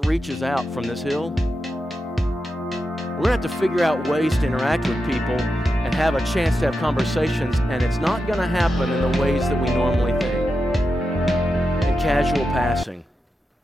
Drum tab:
CC |--------|--------|--------|--------|
HH |xxxxxxxx|xxxxxxxx|xxxxxxxx|xxxxxxxx|
SD |--------|--------|--o---o-|--o---o-|
BD |o----o--|o---o---|o----o--|o---oo--|

CC |x-------|--------|
HH |x-x-x-x-|x-x-x-x-|
SD |--o---o-|--o---o-|
BD |o----o--|o---o---|